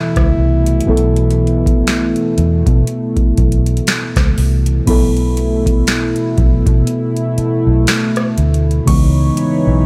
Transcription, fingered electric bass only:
0.17 0.34 C#2 medium
0.38 0.79 C2 medium
0.88 2.13 B1 loud
2.38 2.62 E2 medium
2.67 2.84 B2 medium
3.17 muted fingered electric bass stroke soft
3.38 3.79 B1 medium
4.17 4.34 C#2 medium
4.38 4.79 C2 medium
4.88 6.13 B1 loud
6.38 6.62 B1 medium
6.67 6.84 B2 loud
7.38 muted fingered electric bass stroke soft
7.67 7.84 B1 medium
8.38 8.79 D2 medium
8.88 9.29 C#2 loud
9.67 9.86 B1 medium

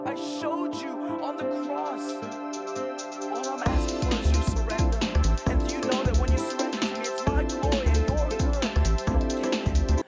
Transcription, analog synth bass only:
3.66 3.76 D2 loud
4.25 4.41 D2 medium
4.47 4.54 D2 medium
5.15 5.22 D2 medium
5.24 5.34 A1 loud
5.46 5.57 D2 loud
6.05 6.21 D2 medium
6.28 6.34 D2 medium
7.27 7.37 D2 loud
7.86 8.01 D2 medium
8.08 8.15 D2 medium
8.76 8.83 D2 medium
8.85 8.95 A1 loud
9.07 9.17 D2 loud
9.66 9.82 D2 medium
9.89 9.95 D2 medium

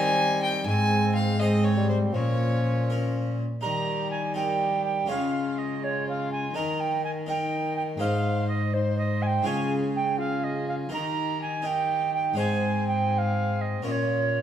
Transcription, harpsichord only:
0.00 0.64 D#3 medium
0.00 0.48 D#4 medium
0.00 0.48 C5 medium
0.67 2.11 G#2 medium
1.41 1.94 G#3 medium
1.41 1.94 D#4 medium
1.41 1.94 C5 medium
2.14 3.39 A#2 medium
2.90 3.43 C#4 medium
2.90 3.43 A#4 medium
3.61 5.06 D#3 medium
3.61 4.33 D#4 soft
3.61 4.34 A#4 medium
4.34 5.06 D#4 soft
4.34 5.07 A#4 soft
5.06 6.52 C#3 medium
5.06 6.50 G#3 soft
5.06 6.50 F4 soft
5.06 6.51 C#5 soft
6.54 7.98 D#3 medium
6.54 7.25 D#4 medium
6.54 7.26 A#4 medium
7.26 7.98 D#4 soft
7.26 7.99 A#4 soft
7.97 9.43 G#2 medium
7.97 9.41 G#3 medium
7.97 9.42 D#4 medium
7.97 9.42 C5 medium
9.42 10.86 G#3 medium
9.42 10.87 F4 medium
9.42 10.87 C#5 medium
9.47 10.88 C#3 medium
10.89 12.33 D#3 medium
10.89 11.61 D#4 medium
10.89 11.62 A#4 medium
11.62 12.34 D#4 soft
11.62 12.35 A#4 soft
12.34 13.79 G#3 medium
12.34 13.80 D#4 soft
12.34 13.80 C5 medium
12.38 13.81 G#2 medium
13.82 14.42 A#2 soft
13.82 14.42 C#4 soft
13.82 14.42 A#4 soft

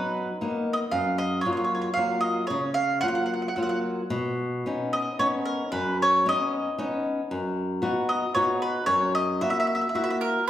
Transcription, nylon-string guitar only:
0.00 0.29 F#3 soft
0.00 0.29 B3 soft
0.00 0.29 D#4 medium
0.41 0.82 A#3 soft
0.41 0.83 B3 soft
0.41 0.83 D#4 medium
0.92 1.42 F#2 medium
1.45 1.87 F#3 soft
1.45 1.87 A#3 soft
1.45 1.87 F4 soft
1.97 2.40 F#3 soft
1.97 2.40 A#3 soft
1.97 2.40 F4 medium
2.50 3.02 C#3 medium
3.02 3.46 F#3 soft
3.02 3.47 A#3 soft
3.02 3.47 F4 soft
3.57 4.00 F#3 soft
3.57 4.01 A#3 soft
3.57 4.01 F4 soft
4.10 4.63 B2 medium
4.66 5.08 B3 soft
4.66 5.09 C#4 soft
4.66 5.09 D#4 medium
5.19 5.61 B3 medium
5.19 5.62 C#4 soft
5.19 5.62 D#4 medium
5.72 6.24 F#2 medium
6.26 6.68 B3 soft
6.26 6.68 C#4 soft
6.26 6.68 D#4 soft
6.78 7.20 B3 medium
6.78 7.20 C#4 soft
6.78 7.21 D#4 medium
7.31 7.82 F#2 medium
7.82 8.24 B3 medium
7.82 8.24 D#4 soft
7.82 8.25 F#4 medium
8.36 8.78 B3 soft
8.36 8.78 D#4 soft
8.36 8.78 F#4 medium
8.87 9.39 F#2 medium
9.41 9.84 A#3 soft
9.41 9.84 E4 soft
9.41 9.84 F#4 medium
9.95 10.37 A#3 soft
9.95 10.38 E4 soft
9.95 10.38 F#4 medium

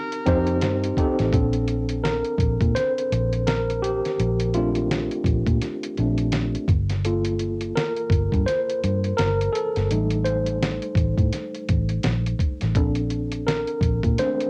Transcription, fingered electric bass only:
0.28 0.63 F2 medium
0.63 0.91 G2 medium
1.20 1.31 A1 medium
1.34 2.22 A#1 loud
2.39 2.56 A#1 medium
2.62 2.73 A#2 medium
3.12 4.00 A#1 medium
4.20 5.07 A#1 loud
5.25 5.42 A#1 medium
5.47 5.59 A#2 medium
5.99 6.55 A#1 medium
6.69 7.72 G1 loud
8.11 8.28 G1 medium
8.33 8.44 G2 loud
8.84 9.12 G2 medium
9.20 9.48 G1 medium
9.77 9.88 G1 medium
9.91 10.79 A1 loud
10.96 11.13 A1 medium
11.19 11.30 A2 medium
11.70 11.98 A1 medium
12.05 12.33 A#1 medium
12.62 12.76 A1 medium
12.76 13.64 A#1 loud
13.82 13.99 A#1 medium
14.04 14.16 A#2 medium

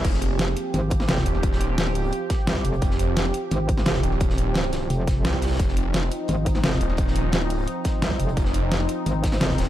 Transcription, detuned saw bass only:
0.05 0.55 F1 loud
1.26 1.86 D#1 loud
1.86 2.11 D1 loud
2.82 3.33 F1 medium
4.03 4.89 D#1 loud
5.25 5.58 C2 loud
5.59 6.10 F1 medium
6.81 7.41 D#1 loud
7.41 7.66 D1 loud
8.37 8.88 F1 loud
9.58 9.69 D#1 medium

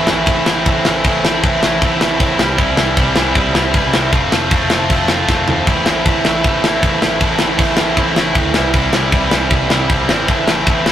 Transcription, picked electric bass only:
0.10 0.26 A1 loud
0.27 0.44 A1 loud
0.49 0.65 A1 medium
0.66 0.83 A1 medium
0.88 1.04 A1 medium
1.05 1.21 A1 medium
1.26 1.42 A1 medium
1.44 1.61 A1 medium
1.64 1.80 A1 loud
1.82 2.16 A1 loud
2.20 2.37 A1 medium
2.40 2.56 C2 medium
2.58 2.75 C2 medium
2.77 2.94 C2 loud
2.97 3.14 C2 medium
3.16 3.33 C2 loud
3.35 3.52 C2 loud
3.53 3.71 C2 medium
3.74 3.91 C2 medium
3.93 4.14 C2 medium
4.13 4.29 F1 loud
4.32 4.48 F1 medium
4.51 4.68 F1 medium
4.71 4.87 F1 loud
4.90 5.23 F1 loud
5.28 5.62 F1 medium
5.67 5.84 A1 medium
5.87 6.03 A1 medium
6.06 6.22 A1 loud
6.24 6.41 A1 medium
6.45 6.61 A1 medium
6.64 6.80 A1 medium
6.83 6.99 A1 loud
7.04 7.19 A1 loud
7.20 7.37 A1 medium
7.42 7.58 A1 medium
7.58 7.75 A1 loud
7.80 7.96 A1 medium
7.97 8.31 A1 loud
8.35 8.52 D2 medium
8.57 8.73 C2 loud
8.74 8.91 C2 medium
8.94 9.11 C2 medium
9.12 9.29 C2 loud
9.32 9.49 C2 loud
9.51 9.68 C2 medium
9.71 9.88 C2 medium
9.89 10.06 C2 medium
10.11 10.27 G#1 loud
10.28 10.45 A1 medium
10.48 10.65 A1 loud
10.66 10.84 A1 loud
10.86 10.91 A1 medium

